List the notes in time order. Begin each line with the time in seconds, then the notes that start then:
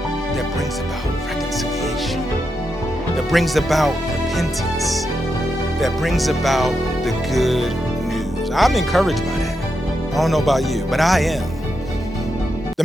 Already playing: E1 G3 B3 D4 G4 D5 G5
0.03 E3 D4 D5 A5
0.29 E1 E2 D4, taiko mid
0.53 E1 E2 B3 B4
0.79 E1 E2 G4
1.04 E1 E2 E3 D4 F#4 A4 D5 F#5, taiko
1.30 E1 E2 F#4
1.55 E1 E2 E4, taiko mid
1.80 E1 E2 A4, taiko
2.05 E1 E2 A3 C4 F#4 C5, taiko mid
2.23 B3 B4
2.30 E1 E2 A4, taiko
2.39 A3 A4
2.56 E3 A3 A4
2.81 E1 E2 E4 A4 A5, taiko low-mid
3.06 E1 E2 F#4 A4 F#5, taiko high
3.31 E1 E2 F#4, taiko low
3.57 E1 E2 E3 B3 D4 E4 G4 B4 D5 E5 G5, taiko
3.82 E2 B4 D5 G5
4.07 E1 E2 B4 D5 G5, taiko mid
4.32 E2 G4 B4 D5 G5 F#6, taiko
4.57 E1 E2 A4 B4 D5 G5 A5, taiko mid
4.83 E2 B4 D5 G5, taiko
5.08 E1 E2 E3 G4 B4 D5 G5
5.33 E2 B4 D5 G5, taiko mid
5.58 E1 E2 B4 D5 G5
5.83 E2 B4 D5 G5
6.08 E1 E2 A3 F#4 A4 D5 F#5 A5, taiko
6.33 E2 A4 D5 A5
6.59 E1 E2 A4 D5 A5, taiko mid
6.85 E2 A4 D5 A5, taiko
7.10 E1 E2 E4 A4 D5 E5 A5, taiko mid
7.35 E2 A4 D5 A5, taiko
7.60 E1 E2 E3 D4 A4 D5 A5
7.85 E2 A4 D5 A5, taiko mid
8.10 E1 E2 A4 D5 A5
8.35 E2 A4 D5 A5
8.61 E1 E2 G3 B3 D4 G4 B4 D5 G5, taiko
8.85 E2 B4 D5 G5
9.11 E1 E2 E4 B4 D5 E5 G5, taiko mid
9.36 E2 B4 D5 G5, taiko
9.62 E1 E2 D4 B4 D5 G5, taiko mid
9.86 E2 B4 D5 G5, taiko
10.11 E1 E2 E3 B3 B4 D5 G5
10.37 E2 B4 D5 G5, taiko mid
10.62 E1 E2 G3 B3 G4 B4 D5 G5
10.88 E2 B4 D5 G5
11.13 E1 E2 E3 A3 F#4 A4 D5 F#5, taiko
11.38 E2 A4 D5 F#5
11.62 E1 E2 A4 D5 F#5, taiko mid
11.88 E2 A4 D5 F#5, taiko
12.14 E1 E2 A4 D5 F#5, taiko mid
12.39 E2 A4 D5 F#5, taiko
12.64 E1 E2 E3 A4 D5 F#5